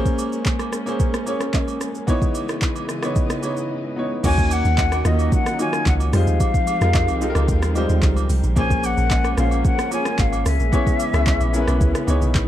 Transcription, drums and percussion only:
0.05 kick, shaker
0.18 high agogo, shaker
0.32 shaker
0.45 kick, clap, shaker
0.59 cross-stick, high agogo, shaker
0.73 cross-stick, shaker
0.86 high agogo, shaker
1.00 kick, shaker
1.14 cross-stick, shaker
1.27 high agogo, shaker
1.41 cross-stick, shaker
1.54 kick, clap, low woodblock, shaker
1.68 high agogo, shaker
1.81 cross-stick, shaker
1.95 shaker
2.08 kick, high agogo, shaker
2.22 kick, shaker
2.35 high agogo, shaker
2.49 cross-stick, shaker
2.62 kick, clap, shaker
2.76 high agogo, shaker
2.89 cross-stick, shaker
3.02 cross-stick, high agogo, shaker
3.16 kick, shaker
3.30 cross-stick, shaker
3.43 high agogo, shaker
3.57 shaker
4.24 kick, crash, high agogo, shaker
4.38 kick, shaker
4.51 high agogo, shaker
4.65 shaker
4.78 kick, clap, low woodblock, shaker
4.92 cross-stick, high agogo, shaker
5.05 cross-stick, shaker
5.19 high agogo, shaker
5.32 kick, shaker
5.46 cross-stick, shaker
5.59 high agogo, shaker
5.73 cross-stick, shaker
5.86 kick, clap, shaker
6.00 high agogo, shaker
6.13 cross-stick, open hi-hat, shaker
6.27 shaker
6.40 kick, high agogo, shaker
6.54 kick, shaker
6.67 high agogo, shaker
6.81 cross-stick, shaker
6.94 kick, clap, low woodblock, shaker
7.08 high agogo, shaker
7.21 shaker
7.35 cross-stick, high agogo, shaker
7.48 kick, shaker
7.62 cross-stick, shaker
7.75 high agogo, shaker
7.89 shaker
8.02 kick, clap, shaker
8.16 high agogo, shaker
8.30 open hi-hat, shaker
8.44 shaker
8.56 kick, high agogo, shaker
8.70 kick, shaker
8.84 high agogo, shaker
8.97 shaker
9.10 kick, clap, low woodblock, shaker
9.24 cross-stick, high agogo, shaker
9.38 cross-stick, shaker
9.51 high agogo, shaker
9.65 kick, shaker
9.79 cross-stick, shaker
9.91 high agogo, shaker
10.05 cross-stick, shaker
10.19 kick, clap, shaker
10.33 high agogo, shaker
10.46 cross-stick, open hi-hat, shaker
10.60 shaker
10.73 kick, high agogo, shaker
10.87 kick, shaker
11.00 high agogo, shaker
11.14 cross-stick, shaker
11.27 kick, clap, low woodblock, shaker
11.41 high agogo, shaker
11.54 shaker
11.67 cross-stick, high agogo, shaker
11.81 kick, shaker
11.95 cross-stick, shaker
12.08 high agogo, shaker
12.22 shaker
12.35 kick, clap, shaker

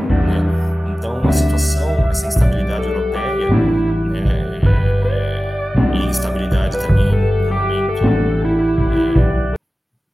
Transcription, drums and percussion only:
0.09 kick, crash
0.48 closed hi-hat
0.86 closed hi-hat
1.23 snare, closed hi-hat
1.61 closed hi-hat
1.98 kick, closed hi-hat
2.36 kick, closed hi-hat
2.75 closed hi-hat
3.12 closed hi-hat
3.50 snare, closed hi-hat
3.88 closed hi-hat
4.25 kick, closed hi-hat
4.63 kick, closed hi-hat
5.01 closed hi-hat
5.39 closed hi-hat
5.76 snare, closed hi-hat
6.14 closed hi-hat
6.52 kick, closed hi-hat
6.89 kick, closed hi-hat
7.27 closed hi-hat
7.66 closed hi-hat
8.03 snare, closed hi-hat
8.41 closed hi-hat
8.78 kick, snare, closed hi-hat
9.16 kick, closed hi-hat

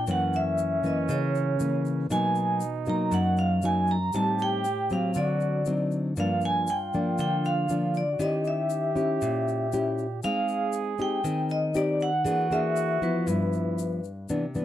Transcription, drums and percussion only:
0.07 shaker
0.33 shaker
0.58 shaker
0.84 shaker
1.09 shaker
1.35 shaker
1.60 shaker
1.85 shaker
2.10 shaker
2.35 shaker
2.60 shaker
2.86 shaker
3.12 shaker
3.37 shaker
3.62 shaker
3.87 shaker
4.13 shaker
4.39 shaker
4.64 shaker
4.90 shaker
5.14 shaker
5.40 shaker
5.65 shaker
5.91 shaker
6.17 shaker
6.41 shaker
6.67 shaker
6.93 shaker
7.18 shaker
7.45 shaker
7.69 shaker
7.94 shaker
8.20 shaker
8.44 shaker
8.70 shaker
8.96 shaker
9.21 shaker
9.48 shaker
9.72 shaker
9.98 shaker
10.23 shaker
10.48 shaker
10.73 shaker
10.98 shaker
11.24 shaker
11.49 shaker
11.74 shaker
12.00 shaker
12.26 shaker
12.51 shaker
12.76 shaker
13.02 shaker
13.27 shaker
13.53 shaker
13.78 shaker
14.04 shaker
14.29 shaker
14.55 shaker

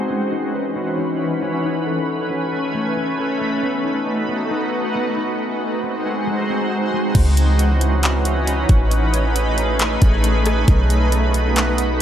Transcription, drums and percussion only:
7.15 kick, closed hi-hat, crash
7.37 closed hi-hat
7.59 closed hi-hat
7.81 closed hi-hat
8.03 clap, closed hi-hat
8.25 closed hi-hat
8.47 closed hi-hat
8.69 kick, closed hi-hat
8.91 closed hi-hat
9.14 closed hi-hat
9.36 closed hi-hat
9.58 closed hi-hat
9.79 clap, closed hi-hat
10.02 kick, closed hi-hat
10.24 closed hi-hat
10.46 cross-stick, closed hi-hat
10.68 kick, closed hi-hat
10.90 closed hi-hat
11.12 closed hi-hat
11.34 closed hi-hat
11.56 clap, closed hi-hat
11.78 closed hi-hat

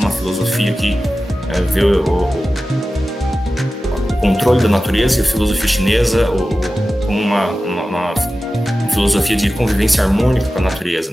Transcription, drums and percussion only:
0.03 kick, closed hi-hat, crash
0.16 closed hi-hat
0.28 closed hi-hat
0.41 closed hi-hat
0.53 clap, closed hi-hat
0.66 closed hi-hat
0.79 kick, closed hi-hat
0.92 closed hi-hat
1.04 kick, closed hi-hat
1.17 closed hi-hat
1.30 kick, closed hi-hat
1.43 closed hi-hat
1.55 clap, closed hi-hat
1.68 closed hi-hat
1.81 kick, closed hi-hat
1.94 closed hi-hat
2.06 kick, closed hi-hat
2.19 closed hi-hat
2.32 closed hi-hat
2.44 kick, closed hi-hat
2.57 clap, closed hi-hat
2.70 closed hi-hat
2.83 closed hi-hat
2.95 closed hi-hat
3.08 closed hi-hat
3.21 closed hi-hat
3.33 kick, closed hi-hat
3.46 closed hi-hat
3.58 clap, closed hi-hat
3.71 closed hi-hat
3.84 closed hi-hat
3.97 closed hi-hat
4.09 kick, closed hi-hat
4.23 closed hi-hat
4.35 closed hi-hat
4.48 closed hi-hat
4.60 clap, closed hi-hat
4.73 closed hi-hat
4.86 kick, closed hi-hat
4.98 closed hi-hat
5.11 kick, closed hi-hat
5.24 closed hi-hat
5.36 kick, closed hi-hat
5.49 closed hi-hat
5.62 clap, closed hi-hat
5.75 closed hi-hat
5.87 kick, closed hi-hat
6.00 closed hi-hat
6.13 kick, closed hi-hat
6.26 closed hi-hat
6.38 closed hi-hat
6.51 kick, closed hi-hat
6.64 clap, closed hi-hat
6.77 closed hi-hat
6.89 kick, closed hi-hat
7.02 closed hi-hat
8.16 kick, closed hi-hat
8.29 closed hi-hat
8.42 closed hi-hat
8.55 closed hi-hat
8.67 clap, closed hi-hat
8.80 closed hi-hat
8.93 kick, closed hi-hat
9.06 closed hi-hat
9.18 kick, closed hi-hat
9.31 closed hi-hat
9.43 kick, closed hi-hat
9.56 closed hi-hat
9.69 clap, closed hi-hat
9.82 closed hi-hat
9.94 kick, closed hi-hat
10.07 closed hi-hat
10.20 kick, closed hi-hat
10.33 closed hi-hat
10.45 closed hi-hat
10.58 kick, closed hi-hat
10.71 clap, closed hi-hat

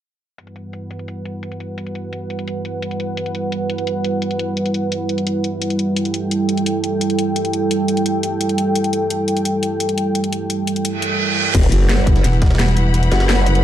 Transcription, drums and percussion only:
0.38 closed hi-hat
0.47 closed hi-hat
0.56 closed hi-hat
0.73 closed hi-hat
0.91 closed hi-hat
0.99 closed hi-hat
1.08 closed hi-hat
1.25 closed hi-hat
1.43 closed hi-hat
1.52 closed hi-hat
1.60 closed hi-hat
1.78 closed hi-hat
1.87 closed hi-hat
1.95 closed hi-hat
2.13 closed hi-hat
2.30 closed hi-hat
2.39 closed hi-hat
2.48 closed hi-hat
2.65 closed hi-hat
2.82 closed hi-hat
2.91 closed hi-hat
3.00 closed hi-hat
3.17 closed hi-hat
3.26 closed hi-hat
3.35 closed hi-hat
3.52 closed hi-hat
3.70 closed hi-hat
3.78 closed hi-hat
3.87 closed hi-hat
4.05 closed hi-hat
4.22 closed hi-hat
4.31 closed hi-hat
4.39 closed hi-hat
4.57 closed hi-hat
4.66 closed hi-hat
4.74 closed hi-hat
4.92 closed hi-hat
5.09 closed hi-hat
5.18 closed hi-hat
5.27 closed hi-hat
5.44 closed hi-hat
5.62 closed hi-hat
5.70 closed hi-hat
5.79 closed hi-hat
5.96 closed hi-hat
6.05 closed hi-hat
6.14 closed hi-hat
6.31 closed hi-hat
6.49 closed hi-hat
6.58 closed hi-hat
6.66 closed hi-hat
6.84 closed hi-hat
7.01 closed hi-hat
7.10 closed hi-hat
7.19 closed hi-hat
7.36 closed hi-hat
7.45 closed hi-hat
7.53 closed hi-hat
7.71 closed hi-hat
7.88 closed hi-hat
7.97 closed hi-hat
8.06 closed hi-hat
8.23 closed hi-hat
8.41 closed hi-hat
8.49 closed hi-hat
8.58 closed hi-hat
8.75 closed hi-hat
8.84 closed hi-hat
8.93 closed hi-hat
9.10 closed hi-hat
9.28 closed hi-hat
9.37 closed hi-hat
9.45 closed hi-hat
9.63 closed hi-hat
9.80 closed hi-hat
9.89 closed hi-hat
9.98 closed hi-hat
10.15 closed hi-hat
10.24 closed hi-hat
10.33 closed hi-hat
10.50 closed hi-hat
10.67 closed hi-hat
10.76 closed hi-hat
10.85 closed hi-hat
11.02 closed hi-hat
11.55 kick, closed hi-hat, crash
11.63 closed hi-hat
11.72 closed hi-hat
11.89 snare, closed hi-hat
11.98 cross-stick
12.07 kick, cross-stick, closed hi-hat
12.16 snare, closed hi-hat
12.24 snare, closed hi-hat
12.33 closed hi-hat
12.42 kick, snare, closed hi-hat
12.46 snare, closed hi-hat
12.50 cross-stick, snare, closed hi-hat
12.55 snare, closed hi-hat
12.59 snare, closed hi-hat
12.68 cross-stick, closed hi-hat
12.77 closed hi-hat
12.94 closed hi-hat
13.03 closed hi-hat
13.12 snare, closed hi-hat
13.20 snare, closed hi-hat
13.29 snare, closed hi-hat
13.38 cross-stick
13.46 cross-stick, closed hi-hat
13.55 closed hi-hat

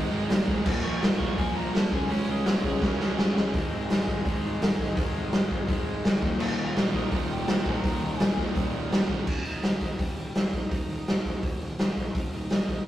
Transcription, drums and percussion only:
0.30 snare, open hi-hat
0.48 kick
0.66 kick, crash
1.02 snare, open hi-hat
1.20 kick
1.38 kick, open hi-hat
1.75 snare, open hi-hat
1.92 kick
2.10 open hi-hat
2.46 snare, open hi-hat
2.64 kick
2.82 kick, snare
3.00 snare
3.19 snare
3.37 snare
3.54 kick, open hi-hat
3.90 snare, open hi-hat
4.08 kick
4.26 kick, open hi-hat
4.62 snare, open hi-hat
4.79 kick
4.97 kick, open hi-hat
5.32 snare, open hi-hat
5.51 kick
5.69 kick, open hi-hat
6.05 snare, open hi-hat
6.22 kick
6.40 crash
6.76 snare, open hi-hat
6.94 kick
7.11 kick, open hi-hat
7.48 snare, open hi-hat
7.66 kick
7.84 kick, open hi-hat
8.20 snare, open hi-hat
8.38 kick
8.56 kick, open hi-hat
8.92 snare, open hi-hat
9.09 kick
9.27 kick, crash
9.45 open hi-hat
9.63 snare, open hi-hat
9.81 kick, open hi-hat
9.99 kick, open hi-hat
10.17 open hi-hat
10.35 snare, open hi-hat
10.53 kick, open hi-hat
10.71 kick, open hi-hat
10.90 open hi-hat
11.08 snare, open hi-hat
11.25 kick, open hi-hat
11.43 kick, open hi-hat
11.62 open hi-hat
11.79 snare, open hi-hat
11.97 kick, open hi-hat
12.15 kick, open hi-hat
12.33 open hi-hat
12.50 snare, open hi-hat
12.69 kick, open hi-hat

